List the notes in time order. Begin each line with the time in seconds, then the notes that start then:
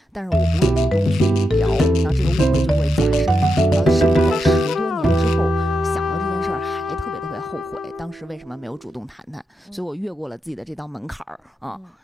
0.32 E2 E5, long guiro
0.47 high conga
0.62 B1 B3 E4 G4, high conga, short guiro
0.76 E5, short guiro
0.91 G2 B4, high conga, long guiro
1.06 high conga
1.20 G2 B3 E4 G4, high conga, short guiro
1.36 short guiro
1.50 A1 A4, long guiro
1.65 G4, high conga
1.80 E2 C4 E4 A4, high conga, short guiro
1.95 short guiro
2.09 C2, high conga, long guiro
2.24 high conga
2.39 C2 C4 E4 C5, high conga, short guiro
2.54 high conga, short guiro
2.69 D2 D5, long guiro
2.83 high conga
2.98 A1 D4 F#4 A4, high conga, short guiro
3.13 D5, short guiro
3.28 F#2 F#5, high conga, long guiro
3.42 F#5, high conga
3.57 F#2 D4 F#4 A4 E5, high conga, short guiro
3.72 D5, high conga, short guiro
3.86 E2 B3 E4 G4 B4 E5, high conga, long guiro
4.01 E2 B3 E4 G4 B4 E5, high conga, long guiro
4.15 E2 B3 E4 G4 B4 E5, high conga, long guiro
4.31 A4
4.45 E2 B3 E4 G4 B4 E5, high conga
4.68 B4
4.75 G4
5.03 E2 E4 G4 E5, low conga, long guiro
5.08 B4